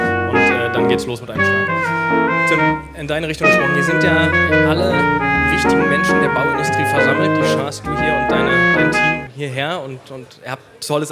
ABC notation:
X:1
M:3/4
L:1/8
Q:"Swing" 1/4=136
K:Dbmix
V:1 name="Muted trumpet"
G A G z3 | d =c B2 c B | z3 e d c- | c d c z B A- |
A B d2 B A- | A c =c2 z A- | A F d c A z |]
V:2 name="Grand piano"
z [A,DGB] z [A,DGB] z2 | z3 [B,D=E=A] z2 | z3 [F,B,EA] z2 | z3 [B,=DFA] z2 |
z [A,DGB] z [A,DGB] z2 | z [B,EA=c] z [B,EAc] z2 | z [F,B,EA] z [F,B,EA] z2 |]
V:3 name="Trombone" clef=bass
B,, C, B,, z3 | =G, =E, E,2 E, _E, | z3 G, F, E,- | E, F, E, z =D, _D,- |
D, D, G,2 D, =C,- | =C, D, E,2 z _C,- | C, A,, F, E, C, z |]
V:4 name="Upright bass" clef=bass
G,,,4 =D,,2 | =G,,,4- G,,, =D,, | D,,6 | F,,4 B,,,2 |
E,,6 | A,,,4- A,,, =D,, | D,,6 |]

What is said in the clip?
und äh, dann es los mit einem Schlag. Tim, in deine Richtung gesprochen, hier sind ja alle wichtigen Menschen der Bauindustrie versammelt. Die scharst du hier und deine, dein Team hierher und, und ihr habt ein tolles